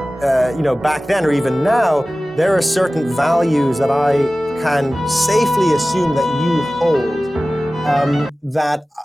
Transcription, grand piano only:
0, 0, Header, 1, 2, 480
1, 0, Start_track
1, 0, Tempo, 834492
1, 1424, Time_signature, 6, 3, 24, 8
1, 1902, Tempo, 806452
1, 4870, End_track
2, 0, Start_track
2, 0, Title_t, "Grand piano"
2, 0, Program_c, 0, 0
2, 0, Note_on_c, 0, 35, 59
2, 0, Note_on_c, 0, 71, 60
2, 0, Note_on_c, 0, 83, 81
2, 85, Control_c, 0, 64, 127
2, 217, Note_off_c, 0, 35, 0
2, 222, Note_on_c, 0, 54, 39
2, 223, Note_on_c, 0, 66, 46
2, 224, Note_on_c, 0, 51, 42
2, 441, Note_off_c, 0, 54, 0
2, 442, Note_off_c, 0, 51, 0
2, 442, Note_off_c, 0, 66, 0
2, 463, Note_on_c, 0, 51, 42
2, 464, Note_on_c, 0, 54, 48
2, 467, Note_on_c, 0, 66, 48
2, 682, Note_off_c, 0, 51, 0
2, 683, Note_off_c, 0, 54, 0
2, 683, Note_off_c, 0, 71, 0
2, 685, Note_off_c, 0, 66, 0
2, 703, Note_off_c, 0, 83, 0
2, 709, Note_on_c, 0, 51, 44
2, 711, Note_on_c, 0, 54, 49
2, 711, Note_on_c, 0, 66, 50
2, 927, Note_off_c, 0, 51, 0
2, 928, Note_off_c, 0, 54, 0
2, 928, Note_off_c, 0, 66, 0
2, 952, Note_on_c, 0, 51, 39
2, 953, Note_on_c, 0, 54, 44
2, 954, Note_on_c, 0, 66, 47
2, 1166, Note_off_c, 0, 51, 0
2, 1167, Note_off_c, 0, 54, 0
2, 1168, Note_off_c, 0, 66, 0
2, 1189, Note_on_c, 0, 51, 44
2, 1190, Note_on_c, 0, 54, 40
2, 1196, Note_on_c, 0, 66, 43
2, 1402, Note_off_c, 0, 51, 0
2, 1402, Note_off_c, 0, 54, 0
2, 1405, Note_off_c, 0, 66, 0
2, 1420, Note_on_c, 0, 28, 55
2, 1427, Note_on_c, 0, 40, 55
2, 1433, Control_c, 0, 64, 0
2, 1544, Control_c, 0, 64, 127
2, 1664, Note_on_c, 0, 59, 55
2, 1902, Note_on_c, 0, 57, 47
2, 2051, Note_off_c, 0, 59, 0
2, 2143, Note_on_c, 0, 59, 53
2, 2147, Note_off_c, 0, 57, 0
2, 2385, Note_on_c, 0, 52, 49
2, 2527, Note_off_c, 0, 59, 0
2, 2615, Note_on_c, 0, 59, 56
2, 2769, Note_off_c, 0, 52, 0
2, 2841, Note_off_c, 0, 28, 0
2, 2845, Note_off_c, 0, 40, 0
2, 2854, Note_on_c, 0, 27, 55
2, 2861, Note_on_c, 0, 39, 57
2, 2862, Note_off_c, 0, 59, 0
2, 2879, Control_c, 0, 64, 0
2, 2984, Control_c, 0, 64, 127
2, 3110, Note_on_c, 0, 59, 56
2, 3352, Note_on_c, 0, 57, 52
2, 3500, Note_off_c, 0, 59, 0
2, 3594, Note_off_c, 0, 57, 0
2, 3599, Note_on_c, 0, 59, 63
2, 3830, Note_on_c, 0, 54, 57
2, 3973, Note_off_c, 0, 59, 0
2, 4067, Note_on_c, 0, 59, 61
2, 4210, Note_off_c, 0, 54, 0
2, 4278, Note_off_c, 0, 27, 0
2, 4281, Note_off_c, 0, 39, 0
2, 4305, Note_on_c, 0, 27, 66
2, 4308, Note_off_c, 0, 59, 0
2, 4312, Note_on_c, 0, 39, 71
2, 4317, Control_c, 0, 64, 0
2, 4407, Control_c, 0, 64, 127
2, 4551, Note_on_c, 0, 59, 59
2, 4784, Note_on_c, 0, 57, 53
2, 4870, Note_off_c, 0, 27, 0
2, 4870, Note_off_c, 0, 39, 0
2, 4870, Note_off_c, 0, 57, 0
2, 4870, Note_off_c, 0, 59, 0
2, 4870, End_track
0, 0, End_of_file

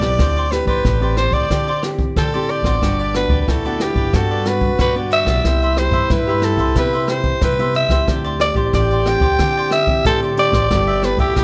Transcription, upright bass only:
0, 0, Header, 1, 2, 480
1, 0, Start_track
1, 0, Key_signature, 1, "major"
1, 0, Tempo, 657174
1, 138, Time_signature, 4, 2, 24, 8
1, 8351, End_track
2, 0, Start_track
2, 0, Title_t, "Upright bass"
2, 0, Program_c, 0, 32
2, 0, Note_on_c, 0, 35, 85
2, 109, Note_off_c, 0, 35, 0
2, 140, Note_on_c, 0, 38, 94
2, 445, Note_off_c, 0, 38, 0
2, 477, Note_on_c, 0, 33, 79
2, 588, Note_off_c, 0, 33, 0
2, 616, Note_on_c, 0, 33, 86
2, 923, Note_off_c, 0, 33, 0
2, 957, Note_on_c, 0, 38, 84
2, 1068, Note_off_c, 0, 38, 0
2, 1096, Note_on_c, 0, 50, 83
2, 1505, Note_off_c, 0, 50, 0
2, 1583, Note_on_c, 0, 50, 86
2, 1887, Note_off_c, 0, 50, 0
2, 1916, Note_on_c, 0, 33, 74
2, 2027, Note_off_c, 0, 33, 0
2, 2060, Note_on_c, 0, 31, 86
2, 2365, Note_off_c, 0, 31, 0
2, 2399, Note_on_c, 0, 38, 74
2, 2509, Note_off_c, 0, 38, 0
2, 2543, Note_on_c, 0, 38, 78
2, 2847, Note_off_c, 0, 38, 0
2, 2879, Note_on_c, 0, 31, 83
2, 2989, Note_off_c, 0, 31, 0
2, 3020, Note_on_c, 0, 43, 91
2, 3427, Note_off_c, 0, 43, 0
2, 3496, Note_on_c, 0, 43, 86
2, 3802, Note_off_c, 0, 43, 0
2, 3835, Note_on_c, 0, 35, 83
2, 3946, Note_off_c, 0, 35, 0
2, 3977, Note_on_c, 0, 36, 89
2, 4283, Note_off_c, 0, 36, 0
2, 4317, Note_on_c, 0, 43, 80
2, 4427, Note_off_c, 0, 43, 0
2, 4456, Note_on_c, 0, 43, 92
2, 4762, Note_off_c, 0, 43, 0
2, 4798, Note_on_c, 0, 36, 89
2, 4908, Note_off_c, 0, 36, 0
2, 4935, Note_on_c, 0, 48, 84
2, 5344, Note_off_c, 0, 48, 0
2, 5418, Note_on_c, 0, 48, 94
2, 5724, Note_off_c, 0, 48, 0
2, 5757, Note_on_c, 0, 37, 75
2, 5867, Note_off_c, 0, 37, 0
2, 5898, Note_on_c, 0, 38, 97
2, 6204, Note_off_c, 0, 38, 0
2, 6239, Note_on_c, 0, 33, 81
2, 6349, Note_off_c, 0, 33, 0
2, 6379, Note_on_c, 0, 33, 93
2, 6684, Note_off_c, 0, 33, 0
2, 6718, Note_on_c, 0, 38, 90
2, 6828, Note_off_c, 0, 38, 0
2, 6862, Note_on_c, 0, 50, 96
2, 7268, Note_off_c, 0, 50, 0
2, 7340, Note_on_c, 0, 50, 88
2, 7645, Note_off_c, 0, 50, 0
2, 7681, Note_on_c, 0, 33, 79
2, 7790, Note_off_c, 0, 33, 0
2, 7822, Note_on_c, 0, 31, 95
2, 8126, Note_off_c, 0, 31, 0
2, 8159, Note_on_c, 0, 38, 82
2, 8269, Note_off_c, 0, 38, 0
2, 8299, Note_on_c, 0, 38, 95
2, 8351, Note_off_c, 0, 38, 0
2, 8351, End_track
0, 0, End_of_file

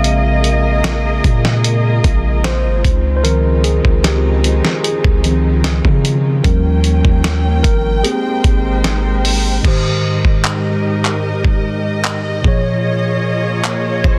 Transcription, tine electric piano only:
0, 0, Header, 1, 2, 480
1, 0, Start_track
1, 0, Key_signature, -4, "major"
1, 0, Tempo, 800000
1, 26, Time_signature, 4, 2, 24, 8
1, 8508, End_track
2, 0, Start_track
2, 0, Title_t, "Tine electric piano"
2, 0, Program_c, 0, 4
2, 0, Control_c, 0, 64, 127
2, 0, Note_on_c, 0, 49, 59
2, 0, Note_on_c, 0, 56, 52
2, 0, Note_on_c, 0, 60, 64
2, 0, Note_on_c, 0, 76, 76
2, 0, Note_on_c, 0, 77, 102
2, 106, Note_off_c, 0, 49, 0
2, 108, Note_off_c, 0, 56, 0
2, 110, Note_off_c, 0, 60, 0
2, 602, Note_off_c, 0, 77, 0
2, 1465, Note_on_c, 0, 72, 98
2, 1713, Control_c, 0, 64, 0
2, 1717, Note_off_c, 0, 76, 0
2, 1804, Control_c, 0, 64, 127
2, 1880, Note_off_c, 0, 72, 0
2, 1899, Note_on_c, 0, 72, 78
2, 1943, Note_on_c, 0, 70, 104
2, 1944, Note_off_c, 0, 72, 0
2, 1945, Note_on_c, 0, 51, 58
2, 1950, Note_on_c, 0, 53, 50
2, 1953, Note_on_c, 0, 60, 62
2, 2168, Note_off_c, 0, 70, 0
2, 2183, Note_on_c, 0, 68, 99
2, 2422, Note_on_c, 0, 67, 86
2, 2432, Note_off_c, 0, 68, 0
2, 2880, Note_off_c, 0, 67, 0
2, 2902, Note_on_c, 0, 68, 92
2, 3141, Note_off_c, 0, 51, 0
2, 3144, Note_off_c, 0, 53, 0
2, 3146, Note_off_c, 0, 60, 0
2, 3148, Note_on_c, 0, 51, 50
2, 3151, Note_on_c, 0, 53, 48
2, 3153, Note_on_c, 0, 60, 59
2, 3363, Note_off_c, 0, 51, 0
2, 3365, Note_off_c, 0, 53, 0
2, 3366, Note_off_c, 0, 60, 0
2, 3862, Note_on_c, 0, 70, 81
2, 3866, Note_on_c, 0, 53, 57
2, 3870, Note_on_c, 0, 55, 51
2, 3873, Control_c, 0, 64, 0
2, 3874, Note_on_c, 0, 61, 61
2, 3893, Note_off_c, 0, 68, 0
2, 3972, Control_c, 0, 64, 127
2, 4320, Note_off_c, 0, 70, 0
2, 4562, Note_off_c, 0, 53, 0
2, 4564, Note_off_c, 0, 55, 0
2, 4566, Note_off_c, 0, 61, 0
2, 4580, Note_on_c, 0, 70, 111
2, 4821, Note_on_c, 0, 68, 93
2, 4826, Note_on_c, 0, 67, 61
2, 4830, Note_off_c, 0, 70, 0
2, 4830, Note_on_c, 0, 58, 50
2, 4834, Control_c, 0, 64, 0
2, 4834, Note_on_c, 0, 60, 63
2, 4951, Control_c, 0, 64, 127
2, 5520, Note_off_c, 0, 68, 0
2, 5763, Note_off_c, 0, 67, 0
2, 5764, Note_off_c, 0, 58, 0
2, 5766, Note_off_c, 0, 60, 0
2, 5774, Note_on_c, 0, 44, 71
2, 5785, Note_on_c, 0, 51, 68
2, 5795, Control_c, 0, 64, 0
2, 5796, Note_on_c, 0, 67, 64
2, 5807, Note_on_c, 0, 72, 75
2, 5908, Control_c, 0, 64, 127
2, 7436, Note_off_c, 0, 44, 0
2, 7442, Note_off_c, 0, 51, 0
2, 7447, Note_off_c, 0, 67, 0
2, 7453, Note_off_c, 0, 72, 0
2, 7453, Note_on_c, 0, 46, 74
2, 7465, Note_on_c, 0, 53, 69
2, 7474, Control_c, 0, 64, 0
2, 7476, Note_on_c, 0, 68, 64
2, 7487, Note_on_c, 0, 73, 85
2, 7570, Control_c, 0, 64, 127
2, 8508, Note_off_c, 0, 46, 0
2, 8508, Note_off_c, 0, 53, 0
2, 8508, Note_off_c, 0, 68, 0
2, 8508, Note_off_c, 0, 73, 0
2, 8508, End_track
0, 0, End_of_file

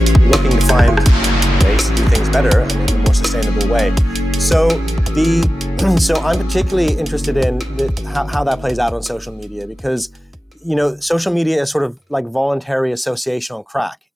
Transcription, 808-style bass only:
0, 0, Header, 1, 2, 480
1, 0, Start_track
1, 0, Key_signature, 3, "minor"
1, 0, Tempo, 363636
1, 1398, Time_signature, 4, 2, 24, 8
1, 17969, End_track
2, 0, Start_track
2, 0, Title_t, "808-style bass"
2, 0, Program_c, 0, 38
2, 0, Note_on_c, 0, 33, 94
2, 419, Note_off_c, 0, 33, 0
2, 434, Note_on_c, 0, 30, 103
2, 1138, Note_off_c, 0, 30, 0
2, 1159, Note_on_c, 0, 30, 99
2, 1381, Note_off_c, 0, 30, 0
2, 1401, Note_on_c, 0, 30, 93
2, 2102, Note_off_c, 0, 30, 0
2, 2119, Note_on_c, 0, 33, 96
2, 2821, Note_off_c, 0, 33, 0
2, 2842, Note_on_c, 0, 32, 90
2, 3302, Note_off_c, 0, 32, 0
2, 3320, Note_on_c, 0, 30, 95
2, 3781, Note_off_c, 0, 30, 0
2, 3803, Note_on_c, 0, 30, 90
2, 5223, Note_off_c, 0, 30, 0
2, 5241, Note_on_c, 0, 30, 95
2, 5942, Note_off_c, 0, 30, 0
2, 5962, Note_on_c, 0, 33, 97
2, 6662, Note_off_c, 0, 33, 0
2, 6682, Note_on_c, 0, 32, 91
2, 7142, Note_off_c, 0, 32, 0
2, 7164, Note_on_c, 0, 30, 90
2, 7623, Note_off_c, 0, 30, 0
2, 7643, Note_on_c, 0, 33, 88
2, 8343, Note_off_c, 0, 33, 0
2, 8365, Note_on_c, 0, 32, 89
2, 9064, Note_off_c, 0, 32, 0
2, 9080, Note_on_c, 0, 30, 96
2, 9781, Note_off_c, 0, 30, 0
2, 9799, Note_on_c, 0, 33, 92
2, 10501, Note_off_c, 0, 33, 0
2, 10519, Note_on_c, 0, 32, 89
2, 10981, Note_off_c, 0, 32, 0
2, 11000, Note_on_c, 0, 30, 90
2, 11461, Note_off_c, 0, 30, 0
2, 11477, Note_on_c, 0, 30, 93
2, 12900, Note_off_c, 0, 30, 0
2, 12920, Note_on_c, 0, 30, 91
2, 13621, Note_off_c, 0, 30, 0
2, 13639, Note_on_c, 0, 33, 91
2, 14341, Note_off_c, 0, 33, 0
2, 14359, Note_on_c, 0, 32, 89
2, 14821, Note_off_c, 0, 32, 0
2, 14840, Note_on_c, 0, 30, 92
2, 15301, Note_off_c, 0, 30, 0
2, 15317, Note_on_c, 0, 37, 85
2, 15780, Note_off_c, 0, 37, 0
2, 15802, Note_on_c, 0, 42, 90
2, 16742, Note_off_c, 0, 42, 0
2, 17969, End_track
0, 0, End_of_file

